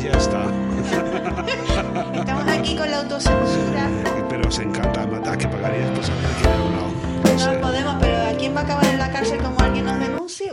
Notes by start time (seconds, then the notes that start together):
Already playing: D2 G3 A#3 F4 G4 A#4 F5 G5
0.13 C2 G2 C3 A#3 E4 C5, kick, floor tom
0.72 floor tom
0.91 A#3 E4 C5, cross-stick
1.31 C2, floor tom
1.69 A#3 E4 D5, kick, floor tom
2.09 C2
2.28 floor tom
2.46 A#3 E4 G4, cross-stick
2.67 floor tom
3.25 C2 G2 A#3 E4 A4 C5, kick, floor tom
3.85 floor tom
4.04 A#3 E4 C5, cross-stick
4.43 C2, kick, floor tom
4.83 A#3 E4 D5, kick, floor tom, reverse cymbal
5.23 C2 G5
5.44 E5, floor tom
5.64 C2 A#3 E4 C5 E5, high tom
6.04 E2, mid tom
6.24 floor tom
6.43 F2 C3 F3 C4 E4 A4 E5, kick, floor tom, crash, impact
7.04 F2, floor tom
7.23 F3 C4 E4 A4 C5, snare
7.62 F2 F3 C4 E4 A4, floor tom
8.01 C4 D4 E4 F4 C5 D5, kick, floor tom
8.42 E2
8.62 floor tom
8.81 C4 E4 F4 C5, snare
9.00 floor tom
9.20 D2 A#3 A#4
9.39 floor tom
9.59 C2 G2 C3 G3 C4 E4 A#4, kick, floor tom
10.01 A#3 A#4